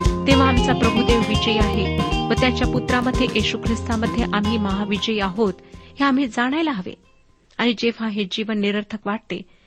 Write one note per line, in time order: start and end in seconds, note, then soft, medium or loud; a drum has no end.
0.00 1.59 F2 medium
0.00 1.56 F3 medium
0.00 0.81 G#3 soft
0.00 shekere medium
0.05 0.26 F3 loud
0.05 kick medium
0.05 snare soft
0.30 0.52 F2 medium
0.30 1.59 C4 medium
0.30 0.44 A#4 medium
0.30 snare medium
0.30 low conga medium
0.30 low agogo medium
0.30 shekere loud
0.45 0.57 G4 medium
0.56 1.06 C3 medium
0.56 0.77 F3 medium
0.56 3.15 G4 medium
0.56 0.70 G#4 medium
0.56 kick medium
0.56 shekere medium
0.70 0.82 F4 medium
0.70 low conga medium
0.83 1.60 G#3 medium
0.83 0.96 D#4 medium
0.83 snare medium
0.83 low agogo medium
0.83 shekere medium
0.96 1.08 G4 medium
0.96 high conga medium
1.07 1.33 C3 medium
1.07 1.21 G#4 medium
1.07 kick medium
1.07 snare medium
1.07 low agogo medium
1.07 shekere medium
1.21 1.33 C4 medium
1.21 snare medium
1.33 1.60 C#3 medium
1.33 1.47 F4 medium
1.33 low conga medium
1.33 shekere medium
1.48 1.60 G#4 loud
1.58 2.02 D#2 loud
1.58 3.66 D#3 medium
1.58 1.85 D#4 medium
1.58 1.74 G4 medium
1.58 kick medium
1.58 snare medium
1.58 low agogo soft
1.58 shekere medium
1.74 1.86 F4 medium
1.74 high conga medium
1.85 1.98 D#4 medium
1.85 2.36 D#4 soft
1.98 2.10 D#3 medium
1.98 2.11 F4 medium
1.98 snare medium
1.98 high conga medium
1.98 low agogo medium
2.11 2.32 D#3 loud
2.11 3.14 A#3 medium
2.11 3.11 G4 medium
2.11 kick medium
2.11 shekere medium
2.37 2.58 D#2 medium
2.37 2.61 D#4 medium
2.37 low conga medium
2.37 low agogo medium
2.37 shekere medium
2.63 3.67 A#2 medium
2.63 2.84 D#3 medium
2.63 2.87 D#4 medium
2.63 kick medium
2.63 shekere medium
2.76 low conga medium
2.88 3.63 D#4 medium
2.88 snare medium
2.88 low agogo medium
2.88 shekere medium
3.02 snare soft
3.02 high conga medium
3.14 3.64 A#3 medium
3.14 3.42 G4 medium
3.14 kick medium
3.14 snare medium
3.14 low agogo medium
3.14 shekere medium
3.27 snare medium
3.39 3.70 G4 medium
3.39 low conga medium
3.39 shekere loud
3.65 4.08 F2 loud
3.65 5.75 F2 medium
3.65 muted steel-string acoustic guitar stroke medium
3.65 kick medium
3.65 snare medium
3.65 low agogo soft
3.65 shekere medium
3.69 3.93 G#3 medium
3.69 4.44 C4 medium
3.69 4.70 G4 medium
3.92 4.95 G#3 medium
3.92 shekere loud
4.05 4.17 F3 medium
4.05 snare medium
4.05 low agogo medium
4.18 4.39 F3 loud
4.18 5.21 F3 medium
4.18 kick medium
4.18 shekere medium
4.44 4.66 F2 medium
4.44 5.23 C4 medium
4.44 4.70 G#4 medium
4.44 snare medium
4.44 low agogo medium
4.44 shekere loud
4.69 5.22 C3 medium
4.69 4.91 F3 medium
4.69 5.49 G4 medium
4.69 4.96 A#4 medium
4.69 kick medium
4.69 shekere medium
4.94 5.74 G#3 medium
4.94 snare medium
4.94 low agogo medium
4.94 shekere medium
5.21 5.71 F3 medium
5.21 5.77 C4 medium
5.21 kick medium
5.21 snare medium
5.21 low agogo medium
5.21 shekere medium
5.35 snare medium
5.47 5.78 G4 medium
5.47 shekere loud
5.72 6.16 E2 medium
5.72 6.79 E3 medium
5.72 kick medium
5.72 snare medium
5.72 low agogo medium
5.72 shekere medium
5.77 6.28 C4 medium
5.77 6.02 E4 medium
5.77 6.54 G4 medium
5.99 7.05 E4 soft
5.99 shekere loud
6.12 6.24 E3 medium
6.12 snare medium
6.12 low agogo medium
6.12 shekere soft
6.25 6.47 E3 medium
6.25 kick medium
6.25 snare soft
6.25 shekere medium
6.29 7.30 C4 medium
6.51 6.74 E2 medium
6.51 6.78 G#4 medium
6.51 low agogo medium
6.51 shekere loud
6.56 6.80 G4 medium
6.65 shekere soft
6.77 6.99 E3 medium
6.77 7.80 E3 medium
6.77 7.03 A#4 medium
6.77 kick medium
6.77 shekere medium
6.82 7.31 G4 medium
7.02 7.20 C5 medium
7.02 snare medium
7.02 low agogo medium
7.02 shekere medium
7.07 7.81 E4 soft
7.29 7.80 C4 medium
7.29 7.57 G4 medium
7.29 kick medium
7.29 snare medium
7.29 low agogo medium
7.29 shekere medium
7.42 snare medium
7.56 7.80 G4 medium
7.56 shekere medium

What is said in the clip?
तेव्हा आमचा प्रभुदेव विजयी आहे व त्याच्या पुत्रामध्ये येशू ख्रिस्तामध्ये आम्ही महाविजयी आहोत हे आम्ही जाणायला हवे. आणि जेव्हा हे जीवन निरर्थक वाटते